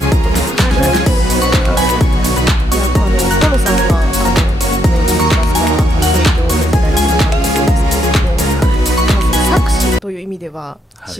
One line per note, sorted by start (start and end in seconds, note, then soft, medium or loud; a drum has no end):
0.00 1.04 C#3 medium
0.00 1.04 C#4 medium
0.00 1.04 F4 medium
0.00 1.04 G#4 medium
0.00 finger snap medium
0.00 closed hi-hat medium
0.00 shaker soft
0.12 0.42 C#2 loud
0.12 0.44 F3 medium
0.12 0.44 G#3 medium
0.12 0.44 C#4 medium
0.12 0.44 F4 medium
0.12 0.44 A#4 medium
0.12 0.44 A#5 medium
0.12 kick loud
0.12 closed hi-hat medium
0.12 shaker soft
0.24 closed hi-hat soft
0.35 snare medium
0.35 open hi-hat loud
0.35 shaker medium
0.47 closed hi-hat medium
0.47 shaker soft
0.59 kick loud
0.59 snare medium
0.59 clap loud
0.59 closed hi-hat medium
0.59 shaker soft
0.71 0.80 C#2 loud
0.71 0.81 F3 medium
0.71 0.81 G#3 medium
0.71 0.81 C#4 medium
0.71 0.81 F4 medium
0.71 0.81 G#4 medium
0.71 0.81 G#5 medium
0.71 snare medium
0.71 closed hi-hat soft
0.83 1.04 C#2 loud
0.83 1.03 F3 medium
0.83 1.03 G#3 medium
0.83 1.03 C#4 medium
0.83 1.03 F4 medium
0.83 1.03 G#4 medium
0.83 1.03 G#5 medium
0.83 open hi-hat loud
0.83 shaker medium
0.94 snare medium
0.94 closed hi-hat medium
0.94 shaker soft
1.06 1.39 B1 loud
1.06 1.39 F#3 loud
1.06 2.93 B3 medium
1.06 1.39 B3 loud
1.06 1.39 D#4 medium
1.06 2.93 D#4 medium
1.06 1.39 F#4 medium
1.06 6.69 F#4 medium
1.06 1.39 B4 loud
1.06 1.39 B5 loud
1.06 kick loud
1.06 closed hi-hat medium
1.06 crash medium
1.06 shaker soft
1.18 closed hi-hat soft
1.30 open hi-hat loud
1.30 ride medium
1.30 shaker medium
1.42 1.75 B1 loud
1.42 1.74 F#3 medium
1.42 1.74 B3 medium
1.42 1.74 D#4 medium
1.42 1.74 F#4 medium
1.42 1.74 B4 medium
1.42 1.74 B5 medium
1.42 1.55 C#6 medium
1.42 closed hi-hat medium
1.42 shaker soft
1.53 kick loud
1.53 clap loud
1.53 closed hi-hat medium
1.53 shaker soft
1.65 finger snap medium
1.65 closed hi-hat soft
1.77 1.98 B1 loud
1.77 1.98 F#3 medium
1.77 1.98 B3 medium
1.77 1.98 D#4 medium
1.77 1.98 F#4 medium
1.77 1.98 B4 loud
1.77 1.90 G#5 medium
1.77 1.98 B5 loud
1.77 open hi-hat loud
1.77 ride medium
1.77 shaker medium
1.89 finger snap medium
1.89 closed hi-hat medium
1.89 shaker soft
2.01 2.34 B1 loud
2.01 2.33 F#3 medium
2.01 2.33 D#4 medium
2.01 2.33 F#4 medium
2.01 2.33 C#5 medium
2.01 2.33 C#6 medium
2.01 kick loud
2.01 closed hi-hat medium
2.01 shaker soft
2.13 closed hi-hat soft
2.24 open hi-hat loud
2.24 ride medium
2.24 shaker medium
2.36 2.69 B1 loud
2.36 2.49 F#3 medium
2.36 2.49 B3 medium
2.36 2.49 D#4 medium
2.36 2.49 F#4 medium
2.36 2.49 B4 medium
2.36 2.49 B5 medium
2.36 closed hi-hat medium
2.36 shaker soft
2.48 kick loud
2.48 clap loud
2.48 closed hi-hat medium
2.48 shaker soft
2.60 closed hi-hat soft
2.71 2.93 B1 loud
2.71 2.84 F#3 medium
2.71 2.84 B3 medium
2.71 2.84 D#4 medium
2.71 2.84 F#4 medium
2.71 2.84 C#5 medium
2.71 2.84 C#6 medium
2.71 2.85 C#6 medium
2.71 open hi-hat loud
2.71 ride medium
2.71 shaker medium
2.83 closed hi-hat medium
2.83 shaker soft
2.95 3.28 F#1 loud
2.95 3.28 F#3 loud
2.95 3.28 A#3 medium
2.95 4.82 A#3 medium
2.95 3.28 C#4 medium
2.95 4.82 C#4 medium
2.95 3.28 F#4 medium
2.95 3.28 A#4 loud
2.95 3.28 A#5 loud
2.95 kick loud
2.95 closed hi-hat medium
2.95 shaker soft
3.07 closed hi-hat soft
3.19 open hi-hat loud
3.19 ride medium
3.19 shaker medium
3.31 3.64 F#1 loud
3.31 3.63 F#3 medium
3.31 3.63 A#3 medium
3.31 3.63 C#4 medium
3.31 3.63 F#4 medium
3.31 3.63 A#4 medium
3.31 3.63 A#5 medium
3.31 3.44 F#6 medium
3.31 closed hi-hat medium
3.31 shaker soft
3.42 kick loud
3.42 clap loud
3.42 closed hi-hat medium
3.42 shaker soft
3.54 finger snap medium
3.54 closed hi-hat soft
3.66 3.87 F#1 loud
3.66 3.87 F#3 medium
3.66 3.87 A#3 medium
3.66 3.87 C#4 medium
3.66 3.87 F#4 medium
3.66 3.87 A#4 loud
3.66 3.87 A#5 loud
3.66 4.01 G#6 medium
3.66 open hi-hat loud
3.66 ride medium
3.66 shaker medium
3.78 finger snap medium
3.78 closed hi-hat medium
3.78 shaker soft
3.90 4.23 F#1 loud
3.90 4.22 F#3 medium
3.90 4.22 A#3 medium
3.90 4.22 C#4 medium
3.90 4.22 F#4 medium
3.90 4.22 C#5 medium
3.90 4.22 C#6 medium
3.90 kick loud
3.90 closed hi-hat medium
3.90 shaker soft
4.02 closed hi-hat soft
4.13 open hi-hat loud
4.13 ride medium
4.13 shaker medium
4.25 4.58 F#1 medium
4.25 4.38 F#3 medium
4.25 4.38 A#3 medium
4.25 4.38 C#4 medium
4.25 4.38 F#4 medium
4.25 4.38 A#4 medium
4.25 4.38 A#5 medium
4.25 closed hi-hat medium
4.25 shaker soft
4.37 kick loud
4.37 clap loud
4.37 closed hi-hat medium
4.37 shaker soft
4.49 closed hi-hat soft
4.61 4.82 F#1 medium
4.61 4.73 F#3 medium
4.61 4.73 A#3 medium
4.61 4.73 C#4 medium
4.61 4.73 F#4 medium
4.61 4.73 C#5 medium
4.61 4.73 C#6 medium
4.61 open hi-hat loud
4.61 ride medium
4.61 shaker medium
4.72 closed hi-hat medium
4.72 shaker soft
4.84 5.17 D#2 loud
4.84 6.71 D#3 medium
4.84 5.17 F#3 loud
4.84 5.17 A#3 loud
4.84 5.17 D#4 medium
4.84 6.71 D#4 medium
4.84 5.17 F#4 medium
4.84 5.17 A#4 loud
4.84 6.71 A#4 medium
4.84 5.17 A#5 loud
4.84 kick loud
4.84 closed hi-hat medium
4.84 shaker soft
4.96 closed hi-hat soft
5.08 open hi-hat loud
5.08 ride medium
5.08 shaker medium
5.19 5.53 D#2 loud
5.19 5.52 F#3 medium
5.19 5.52 A#3 medium
5.19 5.52 D#4 medium
5.19 5.52 F#4 medium
5.19 5.52 A#4 medium
5.19 5.52 A#5 medium
5.19 5.33 C#6 medium
5.19 closed hi-hat medium
5.19 shaker soft
5.31 kick loud
5.31 clap loud
5.31 closed hi-hat medium
5.31 shaker soft
5.43 finger snap medium
5.43 closed hi-hat soft
5.55 5.76 D#2 loud
5.55 5.76 F#3 medium
5.55 5.76 A#3 medium
5.55 5.76 D#4 medium
5.55 5.76 F#4 medium
5.55 5.76 A#4 loud
5.55 5.68 G#5 medium
5.55 5.76 A#5 loud
5.55 open hi-hat loud
5.55 ride medium
5.55 shaker medium
5.67 finger snap medium
5.67 closed hi-hat medium
5.67 shaker soft
5.79 6.12 D#2 loud
5.79 6.11 F#3 medium
5.79 6.11 A#3 medium
5.79 6.11 D#4 medium
5.79 6.11 F#4 medium
5.79 6.11 C#5 medium
5.79 6.11 C#6 medium
5.79 kick loud
5.79 closed hi-hat medium
5.79 shaker soft
5.90 closed hi-hat soft
6.02 6.15 F#5 loud
6.02 open hi-hat loud
6.02 ride medium
6.02 shaker medium
6.14 6.47 D#2 loud
6.14 6.27 F#3 medium
6.14 6.27 A#3 medium
6.14 6.27 D#4 medium
6.14 6.27 F#4 medium
6.14 6.27 A#4 medium
6.14 6.27 A#5 medium
6.14 closed hi-hat medium
6.14 shaker soft
6.26 kick loud
6.26 clap loud
6.26 closed hi-hat medium
6.26 shaker soft
6.38 closed hi-hat soft
6.49 6.71 D#2 loud
6.49 6.62 F#3 medium
6.49 6.62 A#3 medium
6.49 6.62 D#4 medium
6.49 6.62 F#4 medium
6.49 6.62 C#5 medium
6.49 6.62 C#6 medium
6.49 open hi-hat loud
6.49 ride medium
6.49 shaker medium
6.61 closed hi-hat medium
6.61 shaker soft
6.73 7.06 C#2 loud
6.73 8.60 C#3 medium
6.73 7.06 F3 loud
6.73 7.06 G#3 medium
6.73 7.06 C#4 loud
6.73 8.60 C#4 medium
6.73 7.06 F4 loud
6.73 8.60 F4 medium
6.73 7.06 G#4 loud
6.73 8.60 G#4 medium
6.73 7.06 G#5 loud
6.73 kick loud
6.73 closed hi-hat medium
6.73 shaker soft
6.85 closed hi-hat soft
6.97 7.10 G#5 medium
6.97 open hi-hat loud
6.97 ride medium
6.97 shaker medium
7.08 7.42 C#2 loud
7.08 7.41 F3 medium
7.08 7.41 G#3 medium
7.08 7.41 C#4 medium
7.08 7.41 F4 medium
7.08 7.41 G#4 medium
7.08 7.41 G#5 medium
7.08 closed hi-hat medium
7.08 shaker soft
7.20 kick loud
7.20 clap loud
7.20 closed hi-hat soft
7.20 shaker soft
7.32 7.98 F5 medium
7.32 finger snap medium
7.32 closed hi-hat soft
7.44 7.65 C#2 loud
7.44 7.65 F3 medium
7.44 7.65 G#3 medium
7.44 7.65 C#4 medium
7.44 7.65 F4 medium
7.44 7.65 G#4 loud
7.44 7.65 G#5 loud
7.44 open hi-hat loud
7.44 ride medium
7.44 shaker medium
7.56 finger snap medium
7.56 closed hi-hat medium
7.56 shaker soft
7.68 8.01 C#2 loud
7.68 8.00 G#3 medium
7.68 8.00 C#4 medium
7.68 8.00 F4 medium
7.68 8.00 A#5 medium
7.68 kick loud
7.68 closed hi-hat soft
7.68 shaker soft
7.79 closed hi-hat soft
7.91 open hi-hat loud
7.91 ride medium
7.91 shaker medium
8.03 8.36 C#2 medium
8.03 8.16 F3 medium
8.03 8.16 G#3 medium
8.03 8.16 C#4 medium
8.03 8.16 F4 medium
8.03 8.16 G#4 medium
8.03 8.16 G#5 medium
8.03 closed hi-hat medium
8.03 shaker soft
8.15 kick loud
8.15 clap loud
8.15 closed hi-hat medium
8.15 shaker soft
8.27 closed hi-hat soft
8.38 8.60 C#2 medium
8.38 8.51 F3 medium
8.38 8.51 G#3 medium
8.38 8.51 C#4 medium
8.38 8.51 F4 medium
8.38 8.51 A#4 medium
8.38 8.51 A#5 medium
8.38 open hi-hat loud
8.38 ride medium
8.38 shaker medium
8.50 closed hi-hat medium
8.50 shaker soft
8.62 8.95 B1 loud
8.62 8.95 F#3 loud
8.62 8.95 B3 medium
8.62 9.99 B3 medium
8.62 8.95 D#4 loud
8.62 9.99 D#4 medium
8.62 8.95 F#4 medium
8.62 9.99 F#4 medium
8.62 8.95 B4 loud
8.62 8.95 B5 loud
8.62 kick loud
8.62 closed hi-hat medium
8.62 shaker soft
8.74 closed hi-hat soft
8.86 open hi-hat loud
8.86 ride medium
8.86 shaker medium
8.97 9.31 B1 loud
8.97 9.30 F#3 medium
8.97 9.30 B3 medium
8.97 9.30 D#4 medium
8.97 9.30 F#4 medium
8.97 9.30 B4 medium
8.97 9.30 B5 medium
8.97 9.11 C#6 medium
8.97 closed hi-hat soft
8.97 shaker soft
9.09 kick loud
9.09 clap loud
9.09 closed hi-hat medium
9.09 shaker soft
9.21 finger snap medium
9.21 closed hi-hat soft
9.33 9.54 B1 loud
9.33 9.54 F#3 medium
9.33 9.54 B3 medium
9.33 9.54 D#4 medium
9.33 9.54 F#4 medium
9.33 9.54 B4 loud
9.33 9.46 G#5 medium
9.33 9.54 B5 loud
9.33 open hi-hat loud
9.33 ride medium
9.33 shaker medium
9.45 finger snap medium
9.45 closed hi-hat medium
9.45 shaker soft
9.56 9.90 B1 loud
9.56 9.89 F#3 medium
9.56 9.89 B3 medium
9.56 9.89 D#4 medium
9.56 9.89 F#4 medium
9.56 9.89 C#5 medium
9.56 9.89 C#6 medium
9.56 kick loud
9.56 closed hi-hat medium
9.56 shaker soft
9.68 closed hi-hat soft
9.80 open hi-hat loud
9.80 ride medium
9.80 shaker medium
9.92 9.99 B1 loud
9.92 9.99 F#3 medium
9.92 9.99 B3 medium
9.92 9.99 D#4 medium
9.92 9.99 F#4 medium
9.92 9.99 B4 medium
9.92 9.99 B5 medium
9.92 closed hi-hat medium
9.92 shaker soft